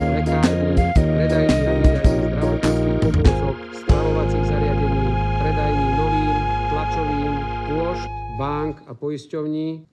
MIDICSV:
0, 0, Header, 1, 6, 480
1, 0, Start_track
1, 0, Key_signature, -4, "major"
1, 0, Tempo, 515907
1, 895, Time_signature, 4, 2, 24, 8
1, 1391, Tempo, 570342
1, 2351, Tempo, 636943
1, 7478, End_track
2, 0, Start_track
2, 0, Title_t, "Recorder"
2, 0, Program_c, 0, 74
2, 0, Note_on_c, 0, 77, 108
2, 247, Note_off_c, 0, 77, 0
2, 253, Note_on_c, 0, 77, 96
2, 419, Note_on_c, 0, 75, 100
2, 433, Note_off_c, 0, 77, 0
2, 706, Note_off_c, 0, 75, 0
2, 711, Note_on_c, 0, 77, 112
2, 904, Note_on_c, 0, 75, 102
2, 918, Note_off_c, 0, 77, 0
2, 2354, Note_off_c, 0, 75, 0
2, 2827, Note_on_c, 0, 80, 80
2, 2995, Note_off_c, 0, 80, 0
2, 3306, Note_on_c, 0, 80, 99
2, 6922, Note_off_c, 0, 80, 0
2, 7478, End_track
3, 0, Start_track
3, 0, Title_t, "Tine electric piano"
3, 0, Program_c, 1, 4
3, 0, Note_on_c, 1, 61, 71
3, 0, Note_on_c, 1, 65, 72
3, 0, Note_on_c, 1, 68, 70
3, 0, Note_on_c, 1, 70, 65
3, 0, Note_on_c, 1, 73, 83
3, 108, Note_off_c, 1, 61, 0
3, 108, Note_off_c, 1, 65, 0
3, 111, Note_off_c, 1, 68, 0
3, 111, Note_off_c, 1, 70, 0
3, 111, Note_off_c, 1, 73, 0
3, 243, Note_on_c, 1, 61, 70
3, 244, Note_on_c, 1, 65, 77
3, 248, Note_on_c, 1, 68, 74
3, 251, Note_on_c, 1, 70, 74
3, 252, Note_on_c, 1, 75, 83
3, 337, Note_off_c, 1, 61, 0
3, 337, Note_off_c, 1, 65, 0
3, 339, Note_off_c, 1, 68, 0
3, 341, Note_off_c, 1, 70, 0
3, 341, Note_off_c, 1, 75, 0
3, 409, Note_on_c, 1, 61, 67
3, 412, Note_on_c, 1, 68, 68
3, 414, Note_on_c, 1, 65, 71
3, 416, Note_on_c, 1, 72, 85
3, 417, Note_on_c, 1, 70, 69
3, 732, Note_off_c, 1, 61, 0
3, 734, Note_off_c, 1, 65, 0
3, 734, Note_off_c, 1, 68, 0
3, 736, Note_off_c, 1, 70, 0
3, 736, Note_off_c, 1, 72, 0
3, 896, Note_on_c, 1, 63, 69
3, 898, Note_on_c, 1, 65, 66
3, 898, Note_on_c, 1, 67, 63
3, 898, Note_on_c, 1, 70, 67
3, 899, Note_on_c, 1, 51, 62
3, 902, Note_on_c, 1, 73, 76
3, 1065, Note_off_c, 1, 63, 0
3, 1066, Note_off_c, 1, 67, 0
3, 1066, Note_off_c, 1, 70, 0
3, 1067, Note_off_c, 1, 65, 0
3, 1068, Note_off_c, 1, 73, 0
3, 1208, Note_on_c, 1, 65, 68
3, 1210, Note_on_c, 1, 70, 74
3, 1211, Note_on_c, 1, 63, 72
3, 1214, Note_on_c, 1, 67, 66
3, 1219, Note_on_c, 1, 73, 85
3, 1356, Note_off_c, 1, 65, 0
3, 1357, Note_off_c, 1, 63, 0
3, 1357, Note_off_c, 1, 70, 0
3, 1359, Note_off_c, 1, 67, 0
3, 1361, Note_off_c, 1, 73, 0
3, 1538, Note_on_c, 1, 67, 89
3, 1539, Note_on_c, 1, 65, 79
3, 1541, Note_on_c, 1, 63, 92
3, 1542, Note_on_c, 1, 70, 81
3, 1543, Note_on_c, 1, 75, 98
3, 1656, Note_off_c, 1, 51, 0
3, 1741, Note_off_c, 1, 67, 0
3, 1742, Note_off_c, 1, 65, 0
3, 1743, Note_off_c, 1, 63, 0
3, 1743, Note_off_c, 1, 70, 0
3, 1743, Note_off_c, 1, 75, 0
3, 1860, Note_on_c, 1, 63, 92
3, 1863, Note_on_c, 1, 70, 77
3, 1864, Note_on_c, 1, 65, 86
3, 1864, Note_on_c, 1, 67, 85
3, 1865, Note_on_c, 1, 73, 91
3, 2027, Note_off_c, 1, 63, 0
3, 2029, Note_off_c, 1, 65, 0
3, 2029, Note_off_c, 1, 67, 0
3, 2029, Note_off_c, 1, 70, 0
3, 2030, Note_off_c, 1, 73, 0
3, 2173, Note_on_c, 1, 65, 87
3, 2174, Note_on_c, 1, 63, 87
3, 2176, Note_on_c, 1, 67, 78
3, 2178, Note_on_c, 1, 70, 81
3, 2180, Note_on_c, 1, 73, 97
3, 2269, Note_off_c, 1, 65, 0
3, 2270, Note_off_c, 1, 63, 0
3, 2270, Note_off_c, 1, 67, 0
3, 2271, Note_off_c, 1, 70, 0
3, 2272, Note_off_c, 1, 73, 0
3, 2357, Note_on_c, 1, 63, 83
3, 2359, Note_on_c, 1, 65, 83
3, 2359, Note_on_c, 1, 67, 76
3, 2362, Note_on_c, 1, 70, 79
3, 2362, Note_on_c, 1, 75, 96
3, 2664, Note_off_c, 1, 63, 0
3, 2665, Note_off_c, 1, 65, 0
3, 2665, Note_off_c, 1, 67, 0
3, 2666, Note_off_c, 1, 70, 0
3, 2666, Note_off_c, 1, 75, 0
3, 2807, Note_on_c, 1, 65, 83
3, 2814, Note_on_c, 1, 68, 72
3, 2821, Note_on_c, 1, 32, 78
3, 2827, Note_on_c, 1, 70, 69
3, 2838, Note_on_c, 1, 72, 87
3, 2984, Note_off_c, 1, 65, 0
3, 2988, Note_off_c, 1, 68, 0
3, 2992, Note_off_c, 1, 32, 0
3, 2995, Note_off_c, 1, 70, 0
3, 3001, Note_off_c, 1, 72, 0
3, 3285, Note_on_c, 1, 65, 87
3, 3292, Note_on_c, 1, 68, 74
3, 3300, Note_on_c, 1, 32, 88
3, 3303, Note_on_c, 1, 70, 74
3, 3314, Note_on_c, 1, 72, 90
3, 6900, Note_off_c, 1, 65, 0
3, 6908, Note_off_c, 1, 68, 0
3, 6915, Note_off_c, 1, 32, 0
3, 6919, Note_off_c, 1, 70, 0
3, 6929, Note_off_c, 1, 72, 0
3, 7478, End_track
4, 0, Start_track
4, 0, Title_t, "Tonewheel organ"
4, 0, Program_c, 2, 16
4, 0, Note_on_c, 2, 58, 67
4, 0, Note_on_c, 2, 61, 60
4, 0, Note_on_c, 2, 65, 64
4, 0, Note_on_c, 2, 68, 67
4, 0, Note_on_c, 2, 72, 76
4, 853, Note_off_c, 2, 68, 0
4, 855, Note_off_c, 2, 58, 0
4, 856, Note_off_c, 2, 65, 0
4, 857, Note_off_c, 2, 61, 0
4, 857, Note_off_c, 2, 72, 0
4, 898, Note_on_c, 2, 67, 62
4, 899, Note_on_c, 2, 65, 66
4, 902, Note_on_c, 2, 73, 73
4, 903, Note_on_c, 2, 58, 67
4, 904, Note_on_c, 2, 63, 62
4, 2789, Note_off_c, 2, 65, 0
4, 2789, Note_off_c, 2, 67, 0
4, 2790, Note_off_c, 2, 73, 0
4, 2791, Note_off_c, 2, 58, 0
4, 2791, Note_off_c, 2, 63, 0
4, 2823, Note_on_c, 2, 68, 77
4, 2825, Note_on_c, 2, 65, 70
4, 2828, Note_on_c, 2, 58, 77
4, 2828, Note_on_c, 2, 72, 87
4, 6439, Note_off_c, 2, 68, 0
4, 6440, Note_off_c, 2, 65, 0
4, 6444, Note_off_c, 2, 58, 0
4, 6444, Note_off_c, 2, 72, 0
4, 7478, End_track
5, 0, Start_track
5, 0, Title_t, "Fingered electric bass"
5, 0, Program_c, 3, 33
5, 0, Note_on_c, 3, 39, 102
5, 412, Note_off_c, 3, 39, 0
5, 412, Note_on_c, 3, 41, 86
5, 821, Note_off_c, 3, 41, 0
5, 896, Note_on_c, 3, 39, 98
5, 1317, Note_off_c, 3, 39, 0
5, 1389, Note_on_c, 3, 36, 94
5, 1788, Note_off_c, 3, 36, 0
5, 1852, Note_on_c, 3, 34, 95
5, 2273, Note_off_c, 3, 34, 0
5, 2349, Note_on_c, 3, 34, 85
5, 2601, Note_off_c, 3, 34, 0
5, 2644, Note_on_c, 3, 33, 85
5, 2791, Note_off_c, 3, 33, 0
5, 2815, Note_on_c, 3, 32, 90
5, 2988, Note_off_c, 3, 32, 0
5, 3299, Note_on_c, 3, 32, 105
5, 6914, Note_off_c, 3, 32, 0
5, 7478, End_track
6, 0, Start_track
6, 0, Title_t, "Drums"
6, 243, Note_on_c, 9, 42, 67
6, 244, Note_on_c, 9, 54, 54
6, 336, Note_off_c, 9, 42, 0
6, 337, Note_off_c, 9, 54, 0
6, 407, Note_on_c, 9, 38, 98
6, 407, Note_on_c, 9, 39, 107
6, 407, Note_on_c, 9, 54, 100
6, 414, Note_on_c, 9, 42, 96
6, 500, Note_off_c, 9, 38, 0
6, 500, Note_off_c, 9, 39, 0
6, 500, Note_off_c, 9, 54, 0
6, 507, Note_off_c, 9, 42, 0
6, 714, Note_on_c, 9, 42, 62
6, 716, Note_on_c, 9, 54, 57
6, 718, Note_on_c, 9, 36, 81
6, 807, Note_off_c, 9, 42, 0
6, 809, Note_off_c, 9, 54, 0
6, 811, Note_off_c, 9, 36, 0
6, 886, Note_on_c, 9, 54, 74
6, 890, Note_on_c, 9, 42, 102
6, 892, Note_on_c, 9, 36, 113
6, 979, Note_off_c, 9, 54, 0
6, 983, Note_off_c, 9, 42, 0
6, 985, Note_off_c, 9, 36, 0
6, 1205, Note_on_c, 9, 42, 81
6, 1207, Note_on_c, 9, 54, 64
6, 1298, Note_off_c, 9, 42, 0
6, 1300, Note_off_c, 9, 54, 0
6, 1384, Note_on_c, 9, 38, 103
6, 1387, Note_on_c, 9, 42, 86
6, 1394, Note_on_c, 9, 39, 93
6, 1394, Note_on_c, 9, 54, 95
6, 1469, Note_off_c, 9, 38, 0
6, 1472, Note_off_c, 9, 42, 0
6, 1479, Note_off_c, 9, 39, 0
6, 1479, Note_off_c, 9, 54, 0
6, 1684, Note_on_c, 9, 42, 74
6, 1685, Note_on_c, 9, 36, 106
6, 1690, Note_on_c, 9, 54, 53
6, 1767, Note_on_c, 9, 38, 36
6, 1768, Note_off_c, 9, 42, 0
6, 1770, Note_off_c, 9, 36, 0
6, 1775, Note_off_c, 9, 54, 0
6, 1851, Note_off_c, 9, 38, 0
6, 1853, Note_on_c, 9, 36, 107
6, 1853, Note_on_c, 9, 42, 91
6, 1865, Note_on_c, 9, 54, 77
6, 1937, Note_off_c, 9, 42, 0
6, 1938, Note_off_c, 9, 36, 0
6, 1949, Note_off_c, 9, 54, 0
6, 2165, Note_on_c, 9, 42, 66
6, 2182, Note_on_c, 9, 54, 52
6, 2249, Note_off_c, 9, 42, 0
6, 2266, Note_off_c, 9, 54, 0
6, 2345, Note_on_c, 9, 38, 53
6, 2354, Note_on_c, 9, 39, 98
6, 2354, Note_on_c, 9, 54, 105
6, 2421, Note_off_c, 9, 38, 0
6, 2430, Note_off_c, 9, 39, 0
6, 2430, Note_off_c, 9, 54, 0
6, 2641, Note_on_c, 9, 45, 89
6, 2647, Note_on_c, 9, 54, 57
6, 2717, Note_off_c, 9, 45, 0
6, 2722, Note_off_c, 9, 54, 0
6, 2729, Note_on_c, 9, 43, 98
6, 2804, Note_off_c, 9, 43, 0
6, 2814, Note_on_c, 9, 38, 88
6, 2817, Note_on_c, 9, 39, 69
6, 2818, Note_on_c, 9, 36, 112
6, 2890, Note_off_c, 9, 38, 0
6, 2892, Note_off_c, 9, 39, 0
6, 2893, Note_off_c, 9, 36, 0
6, 3297, Note_on_c, 9, 49, 82
6, 3300, Note_on_c, 9, 36, 99
6, 3304, Note_on_c, 9, 39, 85
6, 3372, Note_off_c, 9, 49, 0
6, 3375, Note_off_c, 9, 36, 0
6, 3379, Note_off_c, 9, 39, 0
6, 7478, End_track
0, 0, End_of_file